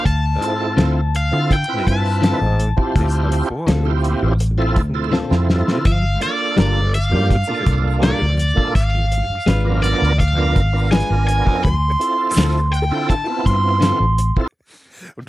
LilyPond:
<<
  \new Staff \with { instrumentName = "Overdriven electric guitar" } { \time 4/4 \key g \mixolydian \tempo 4 = 83 a''4. f''8 g''8 a''4.~ | a''4. r2 r8 | f''8 d''4 f''4. d''4 | eis''4. d''8 eis''4 gis''8 gis''8 |
c'''4. g''8 a''8 c'''4. | }
  \new Staff \with { instrumentName = "Tonewheel organ" } { \time 4/4 \key g \mixolydian r8 <c' e' f' a'>8. r8 <c' e' f' a'>16 r16 <c' e' f' b'>4 r8 <c' e' f' g'>16~ | <c' e' f' g'>8. r8 <c' e' f' g'>8. r16 <c' e' f' a'>16 r16 <c' e' f' a'>16 r16 <c' e' f' a'>8. | r8 <bes d' f' a'>8. r8 <bes d' f' g'>16 r16 <bes d' f' a'>4 r8 <bes d' f' a'>16 | r4 r16 <b d' eis' bes'>8. r16 <b d' eis' bes'>16 r16 <b d' eis' bes'>16 r16 <b d' eis' bes'>8. |
r8 <c' e' f' a'>8. r8 <c' e' f' a'>16 r16 <b c' e' f'>4 r8 <c' e' f' a'>16 | }
  \new Staff \with { instrumentName = "Clean electric guitar" } { \time 4/4 \key g \mixolydian r4 <d c' f' a'>8 r4. <d c' f' a'>8 r8 | r4 <d c' f' a'>8 r4. <d c' f' a'>8 r8 | r4 <g d' f' bes'>8 r4. <g d' f' bes'>8 r8 | r4 <gis d' eis' b'>8 r4. <gis d' eis' b'>8 r8 |
r4 <d c' f' a'>8 r4. <d c' f' a'>8 r8 | }
  \new Staff \with { instrumentName = "Fingered electric bass" } { \clef bass \time 4/4 \key g \mixolydian d,8 r8 d,8. d8 r16 g,8. a,,8 r16 | d,8. r16 d,8. a,,8. d,8. f,8 r16 | g,,8 r8 g,,8. g,8 r16 c,8. d,8 r16 | gis,,8. r16 gis,,8. d,8. gis,,8. gis,,8 r16 |
d,8 r8 d,8. d8 r16 g,8. a,,8 r16 | }
  \new DrumStaff \with { instrumentName = "Drums" } \drummode { \time 4/4 <hh bd>8 hh8 <hh sn>8 hh8 <hh bd>8 <hh bd>8 <hh sn>8 hh16 bd16 | <hh bd>8 hh8 <hh sn>8 hh8 hh8 <hh bd>8 sn16 sn16 sn16 sn16 | <hh bd>8 hh8 <hh sn>8 hh8 <hh bd>8 <hh bd>8 <hh sn>8 hh16 bd16 | <hh bd>8 hh8 <hh sn>8 hh8 <hh bd>8 <hh bd>8 <hh sn>8 hh16 bd16 |
<hh bd>8 hh8 <hh sn>8 hh8 <hh bd>8 <hh bd>8 <hh sn>8 hh16 bd16 | }
>>